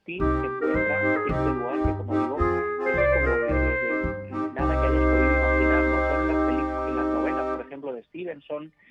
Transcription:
0.19 upright bass C2, accordion C4 D#4 G4, clarinet G4
0.60 accordion C4 D#4 G4, clarinet A#4
0.74 upright bass G2, clarinet C5
1.01 accordion C4 D#4 G4
1.16 clarinet G#4
1.28 upright bass C2, accordion C4 D#4 G4, clarinet G4
1.70 accordion C4 D#4 G4
1.84 upright bass G2
2.09 accordion C4 D#4 G4
2.36 accordion C4 F4 G#4
2.40 upright bass F2, clarinet G#4
2.78 accordion C4 F4 G#4
2.85 clarinet C5
2.94 upright bass C2, clarinet D5
3.00 clarinet C5 D5
3.12 clarinet C5
3.20 accordion C4 F4 G#4
3.26 clarinet A#4
3.42 accordion C4, clarinet D5
3.46 upright bass C2, accordion D#4 G4
3.52 clarinet C5
3.88 accordion C4 D#4 G4
4.04 upright bass G2
4.31 accordion C4 D#4 G4
4.57 upright bass C2, accordion C4 D#4 G4, clarinet C5

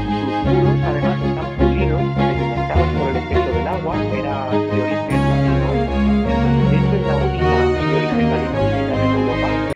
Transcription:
Already playing: harp G#2 C4 G#4
0.06 cello section G#2, harp D#4, viola section D#4, violin section G#4 C5
0.26 viola section D#4, violin section G#4 C5, harp G#4
0.45 double bass section C#2, cello section C#2, harp C#3, violin section C#4 C#5, viola section F4
0.64 cello section C#2, harp C#4, viola section F4, violin section G#4
0.84 cello section C#2, violin section F4, harp F4, viola section F4
1.01 cello section C#2, violin section C#4, viola section F4, harp G#4
1.21 cello section C#2, harp F4, viola section F4, violin section G#4
1.40 cello section C#2, harp G#3, violin section F4, viola section F4
1.59 double bass section C#2, cello section C#2, harp C#3, violin section C#4 F5, viola section F4
1.78 cello section C#2, harp A#3, viola section F4, violin section A#4
1.97 cello section C#2, harp F4, viola section F4, violin section F4
2.16 cello section C#2, violin section C#4, viola section F4, harp A#4
2.35 cello section C#2, harp F4, viola section F4, violin section A#4
2.55 cello section C#2, harp C#4, viola section F4, violin section F4
2.75 double bass section D#2, cello section D#2, harp D#3, violin section F4, viola section F#4
2.94 cello section D#2, harp F#3, viola section F#4, violin section A#4
3.13 cello section D#2, harp F4, viola section F#4, violin section F#4
3.32 cello section D#2, violin section F4, viola section F#4, harp A#4
3.52 cello section D#2, harp F4, viola section F#4, violin section A#4
3.71 cello section D#2, harp D#4, viola section F#4, violin section F#4
3.91 double bass section G#1, cello section G#2, harp G#2, violin section D#4 D#5, viola section G#4
4.10 cello section G#2, harp G#3, viola section G#4, violin section C5
4.31 cello section G#2, harp D#4, viola section G#4, violin section G#4
4.51 cello section G#2, violin section D#4, viola section G#4, harp C5
4.69 cello section G#2 D#4, harp D#4, viola section G#4, violin section C5
4.90 cello section G#2, harp D#3, violin section G#4, viola section G#4
5.08 double bass section C#2, harp C#3, timpani C#3, cello section C#4, viola section F4, violin section C#5 G#5, triangle
5.28 harp F4, viola section G#4, violin section F5
5.48 double bass section C#2, cello section C4, harp C#4, viola section F4, violin section C#5 G#5
5.68 viola section G#4, violin section F5
5.74 cello section A#3
5.86 double bass section C#2, cello section G#3, harp C#4, viola section F4, violin section C#5 G#5
6.06 harp F4, viola section G#4, violin section F5
6.24 double bass section C#2, timpani C#3, harp C#3, cello section A#3, viola section A#4, violin section C#5 A#5
6.45 harp F#4, viola section F#4, violin section A#4 F#5
6.62 double bass section C#2, cello section F#3, harp C#4, viola section A#4, violin section C#5 A#5
6.82 harp C4, viola section F#4, violin section A#4 F#5
7.01 double bass section C#2, harp C#4, viola section A#4, violin section C#5 A#5
7.20 harp F#4, viola section F#4, violin section A#4 F#5
7.39 double bass section D#2, harp D#3, viola section D#4, cello section F#4, violin section A#4 D#5
7.59 harp F#4, viola section F#4, violin section D#5 F#5
7.77 double bass section D#2, cello section D#4, harp D#4, viola section D#4, violin section A#4 D#5
7.96 harp C#4, viola section F#4, violin section D#5 F#5
8.15 double bass section D#2, cello section A#3, harp D#4, viola section D#4, violin section A#4 D#5
8.35 viola section F#4, harp F#4, violin section D#5 F#5
8.44 cello section C4
8.54 double bass section G#1, harp G#2, cello section C#4, viola section F4, violin section C#5 G#5
8.74 harp F4 G#4, viola section G#4, violin section F5
8.92 double bass section G#1, harp G#2, cello section C4, viola section C5, violin section D#5 C6
9.12 harp D#4, viola section G#4, violin section C5 G#5
9.30 double bass section G#1, harp D#3, cello section D#4, viola section C5, violin section D#5 C6
9.50 harp C#3, viola section A#4, violin section C5 G#5
9.69 harp C#3, cello section C#4

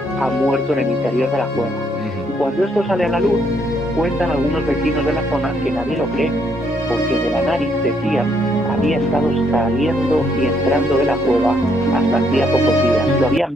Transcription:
Already playing: harp C#5, violin section C#5
0.05 felt piano C#2, cello section C#3, harp C#3, viola section F3, duduk F#4, violin section C#5
0.24 viola section G#3
0.42 viola section C#4, harp F5
0.61 viola section F4
0.79 harp F3, viola section C#4, felt piano C#4 F4 C#5, duduk F4
0.98 viola section G#3
1.17 viola section F3, harp G#4
1.36 viola section G#3
1.54 felt piano G#2, harp F3, viola section C#4
1.73 viola section F4
1.92 viola section C#4
2.10 viola section G#3
2.28 viola section F3, harp F3, cello section G#3, felt piano C#4 F4 C#5, violin section G#4
2.46 viola section G#3
2.64 viola section C#4
2.84 harp A#2, viola section F4
2.89 harp F3
2.93 harp C#3
2.97 viola section F4, harp A#4
3.01 double bass section A#1, felt piano A#1, cello section A#3, viola section A#4, violin section A#4
3.26 felt piano C#4
3.51 felt piano F4
3.74 felt piano C#5
3.98 felt piano F4
4.10 cello section C4, violin section C5
4.22 felt piano C#5
4.46 felt piano F2, cello section C#4, violin section C#5
4.70 felt piano C#4
4.94 felt piano F4
5.18 felt piano C#5
5.41 felt piano F4
5.54 cello section C4, violin section C5
5.65 felt piano C#5
5.89 felt piano A#1, double bass section A#1, cello section A#3, viola section F4 C#5, violin section A#4
6.14 felt piano C#4
6.39 felt piano F4
6.63 cello section D#4, felt piano C#5, violin section D#5
6.88 felt piano F4
7.11 felt piano C#5
7.35 felt piano F2, cello section C#4, violin section C#5
7.59 felt piano C#4
7.82 felt piano F4
8.06 cello section G#3, violin section G#4, felt piano C#5
8.30 felt piano F4
8.54 felt piano C#5
8.60 harp F#2
8.65 harp A#3
8.70 harp C#3
8.74 double bass section F#1, felt piano F#2, harp A#4
8.78 cello section A#3, viola section F#4 A#4, violin section A#4
9.02 felt piano C#4
9.25 felt piano F#4
9.49 felt piano C#5
9.72 felt piano F#4
9.85 cello section C4, violin section C5
9.96 felt piano C#5
10.19 felt piano C#3, cello section C#4, violin section C#5
10.43 felt piano C#4
10.66 felt piano F#4
10.91 felt piano C#5
11.14 felt piano F#4
11.25 cello section C4, violin section C5
11.39 felt piano C#5
11.61 double bass section F#1, felt piano F#2, cello section A#3, viola section F#4 C#5, violin section A#4
11.87 felt piano C#4
12.11 felt piano F#4
12.35 cello section D#4, felt piano C#5, violin section D#5
12.60 felt piano F#4
12.84 felt piano C#5
13.06 felt piano C#3, cello section C#4, violin section C#5
13.31 felt piano C#4

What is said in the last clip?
ha muerto en el interior de la cueva. Cuando esto sale a la luz, cuentan algunos vecinos de la zona que nadie lo cree, porque Delanari, decían, había estado saliendo y entrando de la cueva hasta hacía pocos días. Lo habían